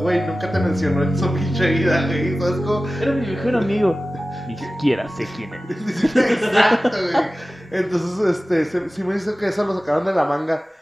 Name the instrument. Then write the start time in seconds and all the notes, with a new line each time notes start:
grand piano
Already playing: C#2 G#2 B4 D#5 F#5 B5 F#6 G#6 B6 D#7
0.09 F#5
0.53 F#2
0.86 C#3
1.18 F#3
1.51 A#3
1.87 C#4
2.22 F#4
2.58 G#4
2.97 A#4
3.37 C#5
3.77 F#5
4.18 G#5
4.60 A#5
5.06 C#6
5.51 F#6
5.97 G#6
6.46 A#6
6.96 C#7